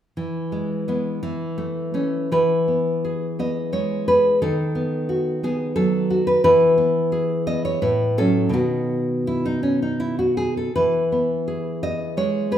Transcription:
nylon-string guitar
0.17 E3
0.52 G#3
0.88 G#3 B3
1.23 E3
1.58 A3
1.94 A3 C#4
2.32 E3 B4
2.68 B3
3.05 G#4
3.39 B3 D#5
3.73 G#3 C#5
4.08 G#4 B4
4.42 D#3 A4
4.75 B3
5.09 F#4
5.43 B3 G#4
5.76 F#3 A4
6.10 F#4
6.27 B4
6.44 E3 B4
6.78 B3
7.12 G#4
7.47 B3 D#5
7.65 C#5
7.82 A2 B4
8.18 F#3 C#4 A4
8.49 B2 D#3 B3
8.54 F#4
9.27 E4
9.46 D#4
9.63 C#4
9.82 D#4
10.00 E4
10.19 F#4
10.37 G#4
10.57 A4
10.76 E3 B4
11.12 B3
11.48 G#4
11.83 B3 D#5
12.17 G#3 C#5
12.52 G#4 B4

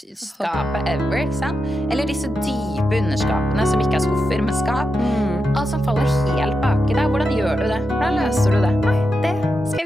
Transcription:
harp
0.53 C#2
0.99 E4
1.45 D#4
1.91 E4
2.35 G#3
2.77 G#2
3.20 C#2
3.61 F#4
4.03 F4
4.47 F#4
4.94 G#3
5.44 C#3
5.96 C#2 B4
6.29 F#4
6.63 G#2
6.94 B4
7.25 E5
7.57 B4
7.89 B3 F#4
8.21 B4
8.36 G#2
8.51 E5
8.83 G#2 B4
9.12 G#4
9.43 D#3
9.73 B4

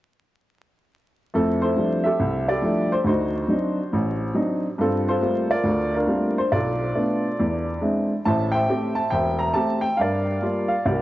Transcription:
upright piano
1.34 F2 A3 C4 E4 A4
1.62 E4 A4 C5
1.76 F3 G3 A3 D4 E4
2.04 G4 A4 E5
2.20 C2
2.48 G4 A4 D5
2.62 F3 G3 A3 D4 E4
2.92 C5
3.04 D2 D#4 F#4 C5
3.48 F#3 C4 D4 D#4
3.93 A1
4.35 F#3 C4 D4 D#4
4.78 G2 C4 F4 A4
5.09 F4 A4 C5
5.21 G3 A3 A#3 C4 F4
5.51 F4 A#4 D5
5.64 D2
5.94 D4 F4 A#4
6.07 G3 A3 A#3 C4 F4
6.38 C5
6.52 B1 F4 A4 D5
6.94 A3 B3 D4
7.39 E2
7.81 G#3 C4 D4 E4
8.25 A1 A2 C5 E5 A5
8.52 C5 E5 G5
8.69 A3 C4 G4
8.95 A5
9.10 E1 C5 E5 G5
9.39 A#5
9.54 A3 C4 G4 A5
9.81 G5
9.97 G2 F5
10.01 A#4 D5
10.42 G3 A#3 F4
10.68 F5
10.85 C2 G4 A#4 D5

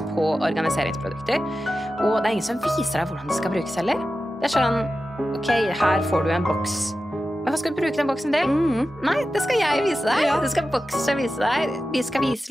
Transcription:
grand piano
Already playing: G#2
0.15 D#4
0.32 C4
0.49 G#3
0.66 C#2 C#5 C#6
1.34 G#3 C#4 E4
1.66 F#5 F#6
1.98 G#3 C#4 E4 E5 E6
2.63 C#2 D#5 D#6
3.29 G3 A#3 E4 C#5 C#6
3.92 G3 A#3 E4
4.53 C#2 E5 E6
5.18 G#3 C#4 G#4
5.48 G#5 G#6
5.80 F#2 D#3 D#4 A4 D#5 D#6
6.13 C#5 C#6
6.45 G#2 C5 C6
7.12 D#3 D#4 G#4
7.77 D#3 D#4 G#4
8.41 C#2 C#5 C#6
9.09 E3 C#4 G#4
9.38 F#5 F#6
9.70 E3 C#4 G#4 E5 E6
10.30 C#2 D#5 D#6
10.93 E3 A#3 G4 C#5 C#6
11.55 E3 A#3 G4
12.17 C#2 E3 C#4 G#4 C#5 C#6

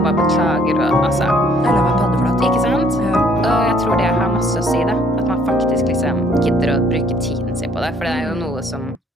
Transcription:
grand piano
Already playing: D#2 F3 G3 A#4 D#5 G5 A#5
0.17 D#4 C5 F5 A5 C6
0.43 F4
0.66 D#4
0.91 C#2 C#5 G5 A#5 C#6
1.17 F3
1.28 D#5 G#5 C6 D#6
1.43 D#4 F4
1.67 B1 B4 F5 G#5 B5
1.94 F#3
2.18 B3
2.40 C#4 C#5 F#5 A#5 C#6
2.67 D#4
2.92 C#4
3.14 A1 D#5 G#5 B5 D#6
3.40 A3
3.49 E5 A5 C#6 E6
3.66 C#4 E4
3.89 A#1 C5 F5 A5 C6
4.16 F3
4.41 A#3
4.66 C4 A#4 D#5 G5 A#5
4.95 D4
5.22 C4
5.48 A#3 G4 C5 D#5 G5
5.78 F2
6.06 F3
6.29 A#1 F3 A#3 C4 D4 A#4 F5
6.34 F4 D5

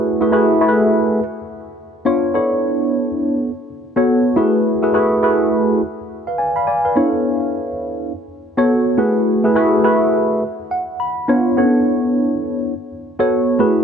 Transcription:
tine electric piano
Already playing: A3 E4 F#4 G#4 B4
0.21 A3 E4 F#4 G#4 B4
0.32 A3 E4 F#4 G#4 B4
0.61 A3 E4 F#4 G#4 A4
0.69 B4
2.05 B3 D4 F4 C#5
2.34 B3 D4 E4 A4 C#5
3.96 B3 F#4 A4 C#5
4.36 A3 E4 F#4 G#4 B4
4.82 A3 E4 F#4 G#4 B4
4.94 A3 E4 F#4 G#4 B4
5.23 A3 E4 F#4 G#4 B4
6.27 B4 F5
6.38 D5 G#5
6.56 F5 B5
6.67 D5 G#5
6.85 B4 F5
6.96 B3 D4 E4 A4 C#5
8.57 B3 F#4 A4 C#5
8.97 A3 E4 F#4 G#4 B4
9.44 A3 E4 F#4 G#4 B4
9.55 A3 E4 F#4 G#4 B4
9.84 A3 E4 F#4 G#4 B4
10.71 F#5
11.00 B5
11.28 B3 D4 F4 C#5
11.57 B3 C#4 E4 A4 C#5
11.64 D4
13.19 B3 F#4 A4 C#5
13.59 A3 E4 F#4 G#4 B4

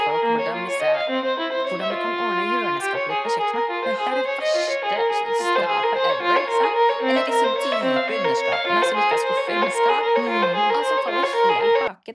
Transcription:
violin
Already playing: G#4
0.11 A#4
0.25 A#3
0.40 C#5
0.55 F4
0.69 C#5
0.82 D#5
0.97 F5
1.10 C4
1.25 C5
1.39 E4
1.53 C5
1.67 C#5
1.82 E5
1.94 F4
2.82 G4
2.97 C#5
3.11 G#4
3.27 A#4
3.41 G#4
3.56 A#4
3.70 F4
3.85 C5
4.00 G#4
4.14 C5
4.27 C#5
4.42 D#5
4.56 F4
4.70 C#5
4.85 G#4
4.98 A#4
5.11 G#4
5.27 A#4
5.41 F4
5.56 C5
5.69 G#4
5.83 A#4
5.97 C5
6.10 C#5
6.22 F4
6.36 C#5
6.50 A#4
6.63 G#4
6.76 A#4
6.89 C#5
7.02 C4
7.17 E5
7.30 A#4
7.44 C5
7.58 C#5
7.72 E5
7.84 C4
7.96 F5
8.10 C#5
8.25 A#4
8.40 C#5
8.52 F5
8.67 F4
8.82 C5
8.96 G#4
9.11 A#4
9.23 C5
9.37 C#5
9.50 F4
9.62 C#5
9.75 A#4
9.89 G#4
10.03 A#4
10.16 C#5
10.29 F4
10.43 C5
10.56 G#4
10.70 A#4
10.83 C5
10.97 C#5
11.10 F4
11.23 C#5
11.35 A#4
11.49 G#4
11.62 A#4
11.75 C#5

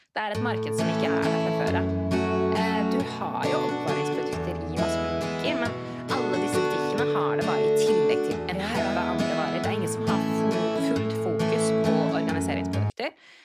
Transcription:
steel-string acoustic guitar
0.35 A2
0.78 E3 A3 C#4 E4
1.03 C#4 E4
1.22 E3 A3 C#4 E4
1.67 F#2
2.11 F#3 A3 C#4 F#4
2.55 F#3 A3 C#4 F#4
3.00 B2
3.43 D3 B3 D4 F#4
3.69 D4 F#4
3.88 D3 B3 D4 F#4
4.12 D4 F#4
4.33 E2
4.76 E3 G#3 B3 E4
5.21 E3 G#3 B3 E4
5.45 B3 E4
5.65 B2
6.09 D3 B3 D4 F#4
6.34 D4 F#4
6.52 D3 B3 D4 F#4
6.98 D3
7.41 D3 A3 D4 F#4
7.86 D3 A3 D4 F#4
8.11 D4 F#4
8.31 E2
8.74 E3 G#3 B3 E4
9.19 E3 G#3 B3 E4
9.64 A2
10.07 E3 A3 C#4 E4
10.51 E3 A3 C#4 E4
10.76 C#4 E4
10.96 A2
11.39 E3 A3 C#4 E4
11.84 E3 A3 C#4 E4
12.09 C#4 E4
12.29 F#2
12.73 G#2

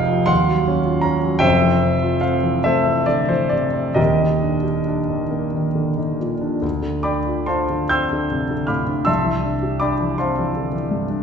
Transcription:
grand piano
Already playing: F1 F2 F3 D#4 G4 F5 G5
0.07 F3
0.26 D#2 F5 F#5 C6
0.47 F#3
0.68 C#4
0.85 F4
1.01 C#4 A#5
1.24 F#3
1.39 F1 F2 C5 E5 G5
1.62 E3
1.82 C4
2.03 F4
2.21 C4 F5
2.44 E3
2.64 A3 A4 C5 E5
2.87 E3
3.06 D3 D5
3.29 E3 C5
3.49 C3 D5
3.74 C4
3.94 D#1 D#2 G4 A#4 D#5
4.20 D#3
4.42 D4
4.63 G4
4.87 D4
5.10 D#3
5.31 A#3
5.54 D#3
5.75 D3
5.97 D#3
6.21 A#2
6.41 D4
6.62 D2
6.82 D3
7.03 D4 D5 G5 B5 D6
7.27 F4
7.46 D4 C5 F5 A5 C6
7.70 D3
7.89 C4 G5 C6 E6 G6
8.13 D3
8.31 C3
8.51 D3
8.67 A2 F5 B5 D6 F6
8.88 D4
9.05 C2 E5 A5 C6 E6
9.24 E3
9.44 D4
9.63 G4
9.80 D4 D5 G5 B5 D6
10.01 E3
10.18 C4 C5 F5 A5 C6
10.39 E3
10.57 D3
10.73 E3
10.91 G2
11.09 D4

